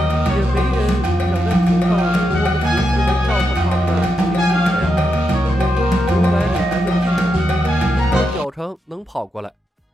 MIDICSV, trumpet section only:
0, 0, Header, 1, 2, 480
1, 0, Start_track
1, 0, Key_signature, -5, "minor"
1, 0, Tempo, 314795
1, 868, Time_signature, 4, 2, 24, 8
1, 12885, End_track
2, 0, Start_track
2, 0, Title_t, "Trumpet section"
2, 0, Program_c, 0, 61
2, 0, Note_on_c, 0, 70, 85
2, 0, Note_on_c, 0, 75, 105
2, 365, Note_off_c, 0, 75, 0
2, 366, Note_off_c, 0, 70, 0
2, 412, Note_on_c, 0, 73, 95
2, 420, Note_on_c, 0, 70, 71
2, 514, Note_off_c, 0, 73, 0
2, 520, Note_off_c, 0, 70, 0
2, 665, Note_on_c, 0, 72, 82
2, 669, Note_on_c, 0, 66, 67
2, 1545, Note_off_c, 0, 72, 0
2, 1547, Note_off_c, 0, 66, 0
2, 2827, Note_on_c, 0, 75, 89
2, 2829, Note_on_c, 0, 70, 70
2, 3032, Note_off_c, 0, 75, 0
2, 3033, Note_off_c, 0, 70, 0
2, 3056, Note_on_c, 0, 73, 76
2, 3061, Note_on_c, 0, 77, 100
2, 3522, Note_off_c, 0, 73, 0
2, 3524, Note_off_c, 0, 77, 0
2, 3554, Note_on_c, 0, 75, 83
2, 3558, Note_on_c, 0, 78, 101
2, 3979, Note_off_c, 0, 75, 0
2, 3981, Note_off_c, 0, 78, 0
2, 4030, Note_on_c, 0, 80, 108
2, 4032, Note_on_c, 0, 77, 78
2, 4457, Note_off_c, 0, 80, 0
2, 4458, Note_off_c, 0, 77, 0
2, 4517, Note_on_c, 0, 80, 111
2, 4519, Note_on_c, 0, 75, 85
2, 4941, Note_off_c, 0, 80, 0
2, 4942, Note_off_c, 0, 75, 0
2, 4990, Note_on_c, 0, 75, 83
2, 4993, Note_on_c, 0, 78, 107
2, 5417, Note_off_c, 0, 75, 0
2, 5419, Note_off_c, 0, 78, 0
2, 5453, Note_on_c, 0, 72, 70
2, 5459, Note_on_c, 0, 75, 81
2, 6161, Note_off_c, 0, 72, 0
2, 6164, Note_off_c, 0, 75, 0
2, 6642, Note_on_c, 0, 80, 119
2, 6647, Note_on_c, 0, 77, 85
2, 6860, Note_off_c, 0, 80, 0
2, 6862, Note_off_c, 0, 77, 0
2, 6894, Note_on_c, 0, 77, 104
2, 6903, Note_on_c, 0, 73, 86
2, 7329, Note_off_c, 0, 77, 0
2, 7334, Note_off_c, 0, 73, 0
2, 7382, Note_on_c, 0, 70, 77
2, 7383, Note_on_c, 0, 75, 102
2, 8083, Note_off_c, 0, 70, 0
2, 8087, Note_off_c, 0, 75, 0
2, 8101, Note_on_c, 0, 70, 77
2, 8115, Note_on_c, 0, 73, 94
2, 8310, Note_off_c, 0, 70, 0
2, 8317, Note_off_c, 0, 73, 0
2, 8352, Note_on_c, 0, 66, 66
2, 8352, Note_on_c, 0, 72, 83
2, 9292, Note_off_c, 0, 66, 0
2, 9292, Note_off_c, 0, 72, 0
2, 10499, Note_on_c, 0, 70, 77
2, 10514, Note_on_c, 0, 75, 95
2, 10601, Note_off_c, 0, 70, 0
2, 10612, Note_off_c, 0, 75, 0
2, 10749, Note_on_c, 0, 73, 78
2, 10761, Note_on_c, 0, 77, 88
2, 11178, Note_off_c, 0, 73, 0
2, 11184, Note_off_c, 0, 77, 0
2, 11223, Note_on_c, 0, 78, 103
2, 11230, Note_on_c, 0, 75, 74
2, 11687, Note_off_c, 0, 78, 0
2, 11690, Note_off_c, 0, 75, 0
2, 11694, Note_on_c, 0, 80, 89
2, 11703, Note_on_c, 0, 77, 81
2, 12129, Note_off_c, 0, 80, 0
2, 12134, Note_off_c, 0, 77, 0
2, 12170, Note_on_c, 0, 82, 102
2, 12181, Note_on_c, 0, 78, 82
2, 12384, Note_off_c, 0, 82, 0
2, 12386, Note_off_c, 0, 78, 0
2, 12400, Note_on_c, 0, 72, 106
2, 12405, Note_on_c, 0, 78, 101
2, 12406, Note_on_c, 0, 75, 96
2, 12512, Note_off_c, 0, 72, 0
2, 12516, Note_off_c, 0, 75, 0
2, 12516, Note_off_c, 0, 78, 0
2, 12885, End_track
0, 0, End_of_file